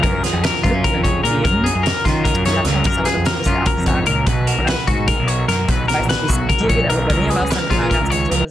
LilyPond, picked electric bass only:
\new Staff \with { instrumentName = "Picked electric bass" } { \clef bass \time 7/8 \key fis \major \tempo 4 = 149 fis,8 r16 eis,8 r16 fis,8 r16 eis,8. ais,8 | fis,8. fis,8 r16 dis8. fis,8. cis,8 | fis,8 r16 eis,8 r16 fis,8 r16 eis,8. cis,8 | b,,8. b,,8 r16 gis,8. b,,8. fis,8 |
b,,8 r16 ais,,8 r16 b,,8 r16 ais,,8. b,,8 | cis,8. cis,8 r16 ais,8. cis,8. cis,8 | }